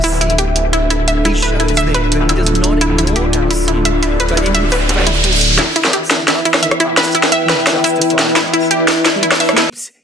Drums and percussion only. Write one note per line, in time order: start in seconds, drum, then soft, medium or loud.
0.04 closed hi-hat medium
0.04 ride medium
0.12 snare soft
0.21 closed hi-hat medium
0.21 ride medium
0.30 closed hi-hat soft
0.38 closed hi-hat medium
0.38 ride medium
0.56 closed hi-hat medium
0.56 open hi-hat medium
0.64 ride soft
0.73 closed hi-hat medium
0.73 ride medium
0.90 closed hi-hat medium
0.90 ride medium
1.08 closed hi-hat medium
1.08 ride medium
1.25 closed hi-hat medium
1.25 ride medium
1.42 closed hi-hat medium
1.42 ride medium
1.60 closed hi-hat medium
1.60 ride medium
1.68 closed hi-hat soft
1.77 closed hi-hat medium
1.77 ride medium
1.94 closed hi-hat medium
1.94 ride medium
2.12 closed hi-hat medium
2.12 ride medium
2.20 snare medium
2.29 snare soft
2.29 closed hi-hat medium
2.29 ride medium
2.46 closed hi-hat medium
2.46 ride medium
2.55 closed hi-hat soft
2.64 closed hi-hat medium
2.64 ride medium
2.73 ride soft
2.81 closed hi-hat medium
2.81 ride medium
2.90 snare soft
2.98 closed hi-hat medium
2.98 ride medium
3.07 closed hi-hat soft
3.16 closed hi-hat medium
3.16 ride medium
3.33 closed hi-hat medium
3.33 open hi-hat medium
3.42 ride soft
3.50 closed hi-hat medium
3.50 ride medium
3.68 closed hi-hat medium
3.68 ride medium
3.85 closed hi-hat medium
3.85 ride medium
4.03 closed hi-hat medium
4.03 ride medium
4.20 closed hi-hat medium
4.20 ride medium
4.29 closed hi-hat soft
4.37 closed hi-hat medium
4.37 ride medium
4.46 closed hi-hat soft
4.55 closed hi-hat medium
4.55 ride medium
4.72 snare loud
4.72 closed hi-hat medium
4.72 ride medium
4.89 snare loud
4.89 closed hi-hat medium
4.89 ride medium
4.98 snare loud
4.98 ride medium
5.07 closed hi-hat medium
5.15 ride medium
5.24 closed hi-hat medium
5.24 ride medium
5.33 closed hi-hat soft
5.41 closed hi-hat medium
5.41 ride medium
5.50 ride soft
5.59 snare soft
5.59 closed hi-hat medium
5.76 closed hi-hat medium
5.84 snare soft
5.93 closed hi-hat loud
6.11 snare medium
6.11 closed hi-hat medium
6.28 snare soft
6.28 closed hi-hat medium
6.45 closed hi-hat medium
6.54 cross-stick medium
6.54 snare soft
6.63 closed hi-hat medium
6.71 cross-stick medium
6.71 closed hi-hat soft
6.80 closed hi-hat medium
6.97 snare medium
6.97 closed hi-hat medium
7.15 closed hi-hat medium
7.23 snare soft
7.23 closed hi-hat soft
7.32 closed hi-hat medium
7.49 snare medium
7.49 closed hi-hat medium
7.67 cross-stick medium
7.67 snare medium
7.67 closed hi-hat medium
7.84 closed hi-hat medium
8.02 closed hi-hat medium
8.10 closed hi-hat soft
8.19 snare medium
8.19 closed hi-hat medium
8.36 snare medium
8.36 closed hi-hat medium
8.54 closed hi-hat medium
8.71 closed hi-hat medium
8.88 snare medium
8.88 closed hi-hat medium
9.05 snare medium
9.05 closed hi-hat medium
9.23 closed hi-hat medium
9.32 cross-stick medium
9.32 snare medium
9.40 closed hi-hat medium
9.49 cross-stick medium
9.49 closed hi-hat soft
9.57 snare medium
9.57 closed hi-hat medium